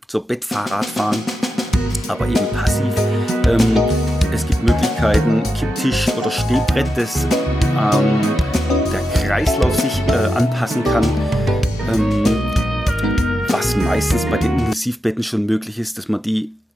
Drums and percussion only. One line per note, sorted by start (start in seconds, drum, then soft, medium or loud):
0.51 snare medium
0.66 snare medium
0.82 snare medium
0.96 snare medium
1.12 snare medium
1.27 snare medium
1.43 snare medium
1.58 snare medium
1.73 kick loud
1.73 crash medium
1.89 snare soft
2.04 closed hi-hat medium
2.35 snare loud
2.35 closed hi-hat medium
2.67 kick medium
2.67 closed hi-hat medium
2.97 closed hi-hat medium
3.28 closed hi-hat medium
3.44 kick medium
3.59 snare loud
3.59 closed hi-hat medium
3.90 open hi-hat medium
4.06 snare soft
4.21 kick loud
4.21 closed hi-hat medium
4.38 snare soft
4.52 kick medium
4.52 closed hi-hat medium
4.68 kick medium
4.68 snare soft
4.83 snare loud
4.83 closed hi-hat medium
5.14 kick loud
5.14 closed hi-hat medium
5.45 closed hi-hat medium
5.76 closed hi-hat medium
6.07 snare loud
6.07 closed hi-hat medium
6.38 open hi-hat medium
6.55 snare soft
6.68 kick loud
6.68 closed hi-hat medium
6.84 snare soft
7.00 closed hi-hat medium
7.16 snare soft
7.31 snare loud
7.31 closed hi-hat medium
7.62 kick medium
7.62 closed hi-hat medium
7.92 closed hi-hat medium
8.23 closed hi-hat medium
8.39 kick medium
8.54 snare loud
8.54 closed hi-hat medium
8.86 open hi-hat medium
9.16 kick loud
9.16 closed hi-hat medium
9.46 kick medium
9.46 closed hi-hat medium
9.62 kick medium
9.78 snare loud
9.78 closed hi-hat medium
10.09 kick medium
10.09 open hi-hat medium
10.40 closed hi-hat medium
10.70 closed hi-hat medium
11.02 snare medium
11.17 high tom medium
11.32 mid tom medium
11.47 floor tom medium
11.63 kick loud
11.63 crash medium
11.94 closed hi-hat medium
12.10 snare soft
12.25 snare loud
12.25 closed hi-hat medium
12.56 kick medium
12.56 closed hi-hat medium
12.87 kick medium
12.87 closed hi-hat medium
13.18 kick medium
13.18 closed hi-hat medium
13.48 snare loud
13.48 closed hi-hat medium
13.80 open hi-hat medium
14.10 kick loud
14.10 closed hi-hat medium
14.41 closed hi-hat medium
14.58 snare soft